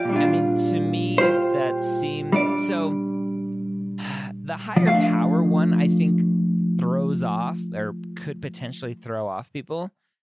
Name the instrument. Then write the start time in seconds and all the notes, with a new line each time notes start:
hollow-body jazz guitar
Already playing: F4 G4 D5
0.05 A#2
0.09 G3 D4
0.16 F4
1.18 F4 G4 C5
2.32 G3 D4 D5
4.76 F3
4.87 A3 F5
4.95 D4